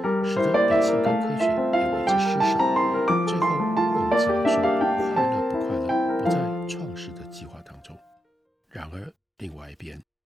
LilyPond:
\new Staff \with { instrumentName = "Grand piano" } { \time 6/8 \key f \major \tempo 4. = 58 << { bes'8 c''16 d''16 e''8 f''8 e''8 f''8 | g''8 a''16 bes''16 c'''8 d'''8 c'''8 a''8 | d''8 e''16 f''16 g''8 a''4 g''8 | f''2~ f''8 r8 | } \\ { g16 bes'16 e'16 bes16 e'16 bes'16 a16 a'16 f'16 c'16 f'16 a'16 | g16 bes'16 e'16 c'16 e'16 bes'16 f16 a'16 f'16 a16 f'16 a'16 | bes16 g'16 d'16 g'16 d'16 g'16 c'16 bes'16 e'16 c'16 e'16 bes'16 | <f f' a'>4. r4. | } >> }